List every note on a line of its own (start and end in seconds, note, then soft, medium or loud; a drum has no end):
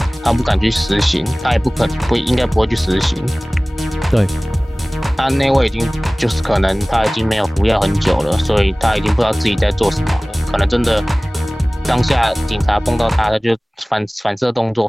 0.00 0.07 F2 loud
0.00 7.55 D#4 medium
0.00 7.56 A#4 medium
0.00 7.56 F#5 medium
0.00 kick loud
0.00 closed hi-hat medium
0.13 0.17 D#3 medium
0.13 open hi-hat medium
0.25 0.60 D#1 medium
0.25 0.36 D#2 loud
0.25 open hi-hat loud
0.38 0.52 D#1 medium
0.38 closed hi-hat medium
0.50 0.61 D#2 medium
0.50 kick loud
0.50 closed hi-hat medium
0.64 0.98 D#1 medium
0.76 0.83 D#2 loud
0.76 open hi-hat loud
0.89 0.99 D#3 medium
0.89 closed hi-hat soft
1.00 1.12 C#2 medium
1.00 1.08 D#2 medium
1.00 kick loud
1.00 clap loud
1.00 closed hi-hat medium
1.14 1.18 D#3 medium
1.14 closed hi-hat soft
1.26 1.37 D#2 loud
1.26 open hi-hat loud
1.39 1.49 D#1 medium
1.39 closed hi-hat medium
1.51 1.86 D#1 loud
1.51 1.59 D#2 medium
1.51 kick loud
1.51 closed hi-hat medium
1.64 closed hi-hat soft
1.77 1.87 D#3 loud
1.77 open hi-hat loud
1.90 2.00 D#1 loud
1.90 2.00 D#3 medium
1.90 closed hi-hat medium
2.01 2.09 F2 loud
2.01 kick loud
2.01 clap loud
2.01 closed hi-hat medium
2.15 2.19 D#3 medium
2.15 closed hi-hat soft
2.27 2.62 D#1 medium
2.27 2.38 D#2 loud
2.27 open hi-hat loud
2.40 2.54 D#1 medium
2.40 closed hi-hat medium
2.52 2.63 D#2 medium
2.52 kick loud
2.52 closed hi-hat medium
2.65 2.99 D#1 medium
2.77 2.85 D#2 loud
2.77 open hi-hat loud
2.90 3.01 D#3 medium
2.90 closed hi-hat medium
3.02 3.14 C#2 medium
3.02 3.10 D#2 medium
3.02 kick loud
3.02 clap loud
3.02 closed hi-hat medium
3.16 3.20 D#3 medium
3.16 closed hi-hat soft
3.28 3.39 D#2 loud
3.28 open hi-hat loud
3.41 3.51 D#1 medium
3.41 closed hi-hat medium
3.53 3.88 D#1 loud
3.53 3.60 D#2 medium
3.53 kick loud
3.53 closed hi-hat medium
3.66 closed hi-hat soft
3.78 3.89 D#3 loud
3.78 open hi-hat loud
3.91 4.01 D#1 loud
3.91 4.01 D#3 medium
3.91 closed hi-hat medium
4.03 4.11 F2 loud
4.03 kick loud
4.03 clap loud
4.03 closed hi-hat medium
4.17 4.21 D#3 medium
4.17 open hi-hat medium
4.29 4.64 D#1 medium
4.29 4.39 D#2 loud
4.29 open hi-hat loud
4.42 4.55 D#1 medium
4.42 closed hi-hat medium
4.54 4.65 D#2 medium
4.54 kick loud
4.54 closed hi-hat medium
4.67 5.01 D#1 medium
4.79 4.86 D#2 loud
4.79 open hi-hat loud
4.92 5.02 D#3 medium
4.92 closed hi-hat medium
5.04 5.15 C#2 medium
5.04 5.12 D#2 medium
5.04 kick loud
5.04 clap loud
5.04 closed hi-hat medium
5.17 5.21 D#3 medium
5.17 closed hi-hat soft
5.30 5.40 D#2 loud
5.30 open hi-hat loud
5.43 5.53 D#1 medium
5.43 closed hi-hat medium
5.55 5.90 D#1 loud
5.55 5.62 D#2 medium
5.55 kick loud
5.55 closed hi-hat medium
5.68 closed hi-hat soft
5.80 5.91 D#3 loud
5.80 open hi-hat loud
5.93 6.03 D#1 loud
5.93 6.03 D#3 medium
5.93 closed hi-hat medium
6.05 6.12 F2 loud
6.05 kick loud
6.05 clap loud
6.05 closed hi-hat medium
6.18 6.22 D#3 medium
6.18 open hi-hat medium
6.30 6.65 D#1 medium
6.30 6.41 D#2 loud
6.30 open hi-hat loud
6.43 6.57 D#1 medium
6.43 closed hi-hat medium
6.56 6.66 D#2 medium
6.56 kick loud
6.56 closed hi-hat medium
6.69 7.03 D#1 medium
6.69 open hi-hat medium
6.81 6.85 F2 loud
6.81 open hi-hat loud
6.94 6.98 C#2 medium
6.94 closed hi-hat medium
7.05 7.13 D#3 medium
7.05 clap loud
7.05 closed hi-hat medium
7.19 7.29 D#2 medium
7.19 closed hi-hat soft
7.31 7.36 D#1 medium
7.31 open hi-hat loud
7.44 7.54 D#2 medium
7.44 closed hi-hat medium
7.56 7.91 D#1 loud
7.56 13.34 D#4 medium
7.56 kick loud
7.56 closed hi-hat medium
7.70 closed hi-hat soft
7.77 13.34 A#4 medium
7.82 7.92 D#3 loud
7.82 cross-stick medium
7.82 open hi-hat loud
7.87 13.34 F#5 medium
7.95 8.05 D#1 loud
7.95 8.05 D#3 medium
7.95 closed hi-hat medium
7.95 mid tom medium
8.06 8.14 F2 loud
8.06 kick loud
8.06 clap loud
8.06 closed hi-hat medium
8.20 8.24 D#3 medium
8.20 cross-stick soft
8.20 open hi-hat medium
8.32 8.67 D#1 medium
8.32 8.43 D#2 loud
8.32 open hi-hat loud
8.45 8.59 D#1 medium
8.45 closed hi-hat medium
8.57 8.68 D#2 medium
8.57 kick loud
8.57 cross-stick medium
8.57 closed hi-hat medium
8.70 9.04 D#1 medium
8.82 8.90 D#2 loud
8.82 open hi-hat loud
8.95 9.06 D#3 medium
8.95 cross-stick soft
8.95 closed hi-hat medium
9.07 9.19 C#2 medium
9.07 9.15 D#2 medium
9.07 kick loud
9.07 clap loud
9.07 closed hi-hat medium
9.21 9.25 D#3 medium
9.21 closed hi-hat soft
9.33 9.44 D#2 loud
9.33 cross-stick medium
9.33 open hi-hat loud
9.46 9.56 D#1 medium
9.46 closed hi-hat medium
9.58 9.93 D#1 loud
9.58 9.65 D#2 medium
9.58 kick loud
9.58 closed hi-hat medium
9.71 closed hi-hat soft
9.71 mid tom medium
9.83 9.94 D#3 loud
9.83 cross-stick medium
9.83 open hi-hat loud
9.96 10.06 D#1 loud
9.96 10.06 D#3 medium
9.96 closed hi-hat medium
9.96 mid tom medium
10.08 10.16 F2 loud
10.08 kick loud
10.08 clap loud
10.08 closed hi-hat medium
10.22 10.26 D#3 medium
10.22 cross-stick soft
10.22 closed hi-hat soft
10.34 10.69 D#1 medium
10.34 10.45 D#2 loud
10.34 open hi-hat loud
10.47 10.60 D#1 medium
10.47 closed hi-hat medium
10.59 10.70 D#2 medium
10.59 kick loud
10.59 cross-stick medium
10.59 closed hi-hat medium
10.72 11.06 D#1 medium
10.84 10.91 D#2 loud
10.84 open hi-hat loud
10.97 11.07 D#3 medium
10.97 cross-stick soft
10.97 closed hi-hat medium
11.09 11.20 C#2 medium
11.09 11.17 D#2 medium
11.09 kick loud
11.09 clap loud
11.09 closed hi-hat medium
11.22 11.26 D#3 medium
11.22 closed hi-hat soft
11.22 mid tom medium
11.35 11.45 D#2 loud
11.35 cross-stick medium
11.35 open hi-hat loud
11.48 11.58 D#1 medium
11.48 closed hi-hat medium
11.60 11.95 D#1 loud
11.60 11.67 D#2 medium
11.60 kick loud
11.60 closed hi-hat medium
11.73 closed hi-hat soft
11.85 11.96 D#3 loud
11.85 cross-stick medium
11.85 open hi-hat loud
11.98 12.08 D#1 loud
11.98 12.08 D#3 medium
11.98 closed hi-hat medium
11.98 mid tom medium
12.10 12.17 F2 loud
12.10 kick loud
12.10 clap loud
12.10 closed hi-hat medium
12.23 12.27 D#3 medium
12.23 cross-stick soft
12.23 open hi-hat medium
12.35 12.70 D#1 medium
12.35 12.46 D#2 loud
12.35 open hi-hat loud
12.48 12.62 D#1 medium
12.48 closed hi-hat medium
12.60 12.71 D#2 medium
12.60 kick loud
12.60 cross-stick medium
12.60 closed hi-hat medium
12.74 13.08 D#1 medium
12.86 12.93 D#2 loud
12.86 open hi-hat loud
12.99 13.09 D#3 medium
12.99 cross-stick soft
12.99 closed hi-hat medium
13.10 13.22 C#2 medium
13.10 13.18 D#2 medium
13.10 kick loud
13.10 clap loud
13.10 closed hi-hat medium
13.24 13.28 D#3 medium
13.24 closed hi-hat soft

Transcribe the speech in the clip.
他不敢去实行，他也不可不应该不会去实行。对。他那位已经就是可能他已经没有服药很久了，所以他已经不知道自己在做什么了。可能真的当下警察碰到他，他就反反射动作。